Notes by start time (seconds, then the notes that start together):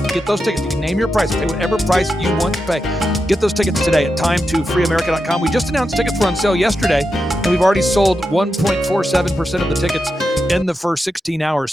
Already playing: C#3 C#4 D#4 F4 C#5 D#5
0.04 D#5
0.09 C#5, finger snap, kick, closed hi-hat, shaker
0.27 low woodblock, shaker
0.40 A#4
0.57 C#2, shaker
0.70 kick, closed hi-hat, shaker
0.88 closed hi-hat, shaker
1.01 G#1
1.19 low woodblock, shaker
1.30 G#3 D#4 G4 A#4 C5 G5, kick, closed hi-hat, shaker
1.49 closed hi-hat, shaker
1.63 F4
1.79 G#1, closed hi-hat, shaker
1.92 G4, kick, closed hi-hat, shaker
2.10 low woodblock, shaker
2.23 D#2 G#3 D#4 G#4 A#4 C5 G5
2.40 G#1, closed hi-hat, shaker
2.54 A#4, finger snap, kick, closed hi-hat, shaker
2.71 shaker
2.83 G#1 G#3 D#4 G4 A#4 F5
3.00 D#2 G#3 D#4 G4 A#4 D#5, low woodblock, shaker
3.15 kick, closed hi-hat, shaker
3.32 closed hi-hat, shaker
3.63 D#2, shaker
3.75 D#3 G3 A#3 C#4 D#4 F4 G4 C5, kick, closed hi-hat, shaker
3.81 C5
3.93 closed hi-hat, shaker
4.24 D#2, closed hi-hat, shaker
4.37 kick, closed hi-hat, shaker
4.54 low woodblock, shaker
4.67 C#2 D#3 A#3 C#4 F4 G4 C5
4.85 D#2, closed hi-hat, shaker
4.99 D#5, finger snap, kick, closed hi-hat, shaker
5.16 shaker
5.31 G5
5.46 D#2, low woodblock, shaker
5.60 kick, closed hi-hat, shaker
5.77 closed hi-hat, shaker
5.92 G#1 F5
6.08 shaker
6.20 G#3 D#4 G4 A#4 C5 G5, kick, closed hi-hat, shaker
6.39 closed hi-hat, low woodblock, shaker
6.69 G#1, closed hi-hat, shaker
6.83 F5, kick, closed hi-hat, shaker
7.00 shaker
7.12 D#2 G#3 D#4 G4 A#4 C5
7.30 G#1, closed hi-hat, low woodblock, shaker
7.44 G#1 D#5, finger snap, kick, closed hi-hat, shaker
7.62 shaker
7.75 C2 C5
7.92 G#1, shaker
8.05 kick, closed hi-hat, shaker
8.23 closed hi-hat, low woodblock, shaker
8.54 shaker
8.64 C#3 C#4 D#4 F4 C#5 D#5, kick, closed hi-hat, shaker
8.69 C#5
8.84 closed hi-hat, shaker
9.14 C#2, closed hi-hat, low woodblock, shaker
9.28 kick, closed hi-hat, shaker
9.46 shaker
9.57 G#1 C#3 C#4 F4 G#4 D#5
9.75 C#2, closed hi-hat, shaker
9.89 D#5, finger snap, kick, closed hi-hat, shaker
10.07 low woodblock, shaker
10.20 C5
10.36 C#2, shaker
10.50 kick, closed hi-hat, shaker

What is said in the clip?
You get those tickets. You can name your price. Pay whatever price you want to pay. Get those tickets today at time to freeamerica.com. We just announced tickets were on sale yesterday, and we've already sold 1.47% of the tickets in the first 16 hours.